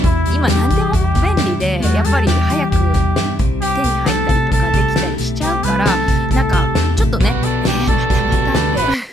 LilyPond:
<<
  \new Staff \with { instrumentName = "Trumpet" } { \time 4/4 \key e \minor \tempo 4 = 134 e'4 g'4 g'4. r8 | fis'8 a'8 g'4 g'4. r8 | g'4 a'4 a'4. r8 | g'8 b'8 a'4 a'4. r8 |
fis'8 a'8 g'8 a'2 b'8 | }
  \new Staff \with { instrumentName = "Upright piano" } { \time 4/4 \key e \minor r1 | r1 | r1 | r1 |
<fis' g' b'>8 <fis' g' d''>8 <fis' g' b'>8 <fis' g' d''>8 <fis' g' b'>8 <fis' g' b'>8 <fis' g' b'>8 <fis' g' b'>8 | }
  \new Staff \with { instrumentName = "Overdriven electric guitar" } { \time 4/4 \key e \minor r1 | r1 | r1 | r1 |
<b, g b d' fis'>8 <b d' fis'>8 <g b d' fis'>8 <b d' fis'>8 <b, g b d' fis'>4 <g b d' fis'>8 <b d' fis'>8 | }
  \new Staff \with { instrumentName = "Clean electric guitar" } { \time 4/4 \key e \minor e,8 g8 e'8 g8 e'4 e'8 g8 | e,8 g8 e'8 g8 e'4 e'8 c8 | c8 a8 e'8 a8 d'16 e'16 g'8 e'8 a8 | c8 a8 e'8 a8 e'8 g'8 e'8 a8 |
b,8 b8 d'8 b8 d'8 fis'8 d'8 b8 | }
  \new Staff \with { instrumentName = "Picked electric bass" } { \clef bass \time 4/4 \key e \minor e,8 e,8 e,8 e8 e,8 e,8 g,8 d,8 | e,8 e,8 e,8 e8 e,8 e,8 g,8 c,8~ | c,8 c,8 c,8 c8 c,8 c,8 c,8 b,,8 | c,8 c,8 c,8 c8 c,8 c,8 e,8 a,,8 |
b,,8 b,,8 b,,8 b,8 b,,8 b,,8 d,8 a,,8 | }
  \new DrumStaff \with { instrumentName = "Drums" } \drummode { \time 4/4 <hh bd>8 hh8 <hh sn>8 <hh bd>8 <hh bd>8 <hh bd sn>8 <hh sn>8 hh8 | hh8 hh8 <hh sn>8 hh8 <hh bd>8 <hh bd sn>8 <hh sn>8 <hh bd>8 | hh8 hh8 <hh sn>8 <hh bd>8 <hh bd>8 <hh bd>8 <hh sn>8 hh8 | hh8 hh8 <hh sn>8 <hh bd>8 <hh bd>8 <hh bd>8 <hh sn>8 <hh bd>8 |
<hh bd>8 hh8 <hh sn>8 <hh bd>8 <hh bd>8 <hh bd>8 <hh sn>8 hh8 | }
>>